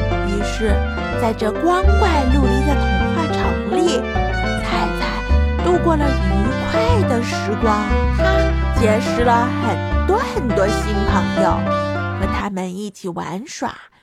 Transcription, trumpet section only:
0.00 0.24 D5 medium
0.26 0.32 F5 loud
0.40 0.53 F5 medium
0.55 0.69 G5 medium
0.70 0.83 G5 medium
0.84 0.98 F5 medium
0.99 1.25 E5 medium
1.72 1.84 D5 medium
1.86 2.25 F5 loud
2.30 2.36 A5 medium
2.44 2.56 A5 loud
2.58 2.71 G5 loud
2.73 3.12 G5 medium
3.15 3.28 E5 medium
3.30 3.56 E5 medium
4.02 4.28 D5 medium
4.30 4.43 F#5 loud
4.44 4.57 F#5 loud
4.58 4.73 A4 medium
4.72 5.88 B4 medium
6.04 6.17 G4 loud
6.19 6.45 E4 medium
6.48 6.74 D4 loud
6.91 7.03 C4 medium
7.05 7.48 D4 medium
7.48 7.62 B3 medium
7.63 8.16 B3 loud
8.35 8.48 G4 loud
8.50 8.77 E4 medium
8.80 9.07 D4 loud
9.08 9.33 C4 medium
9.37 10.36 D4 medium
10.66 10.78 G4 loud
10.81 11.08 E4 medium
11.11 11.38 D4 loud
11.53 11.65 C4 medium
11.68 11.93 D4 loud
11.96 12.08 C4 medium
12.10 12.24 B3 medium
12.25 12.41 B3 loud

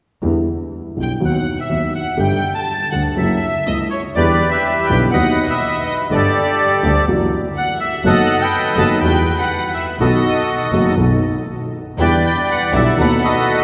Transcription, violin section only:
1.01 1.11 G5 soft
1.25 1.57 F#5 medium
1.61 1.94 E5 medium
1.96 2.18 F#5 medium
2.21 2.54 G5 medium
2.56 2.90 A5 medium
2.91 3.02 F#5 medium
3.16 3.87 E5 medium
3.67 3.78 D#5 medium
3.91 4.02 C#5 soft
4.16 4.51 D5 medium
4.50 4.86 E5 medium
4.86 4.98 G5 medium
5.11 5.46 F#5 medium
5.48 5.83 E5 medium
5.83 5.95 D#5 medium
6.09 7.03 D5 medium
7.55 7.78 F#5 medium
7.79 8.02 E5 medium
8.05 8.39 F#5 medium
8.42 8.75 G5 medium
8.78 8.89 A5 medium
9.03 9.37 G5 medium
9.39 9.73 F#5 medium
9.74 9.85 E5 medium
9.99 10.94 D#5 medium
11.99 12.22 G5 medium
12.25 12.47 G5 medium
12.50 12.72 F#5 medium
12.76 12.97 E5 medium
12.98 13.21 F#5 medium
13.22 13.63 D#5 medium

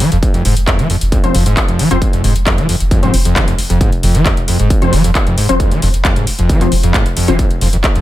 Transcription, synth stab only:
1.24 1.35 F3 medium
1.24 1.35 C4 medium
1.24 1.35 C5 medium
1.91 1.98 F3 medium
1.91 1.98 C4 medium
1.91 1.98 C5 loud
3.03 3.14 F3 medium
3.03 3.14 C4 medium
3.03 3.14 C5 medium
4.82 4.93 F3 medium
4.82 4.93 C4 medium
4.82 4.93 C5 medium
5.49 5.56 F3 medium
5.49 5.56 C4 medium
5.49 5.56 C5 loud
6.61 6.72 F3 medium
6.61 6.72 C4 medium
6.61 6.72 C5 medium
7.28 7.35 F3 medium
7.28 7.35 C4 medium
7.28 7.35 C5 loud

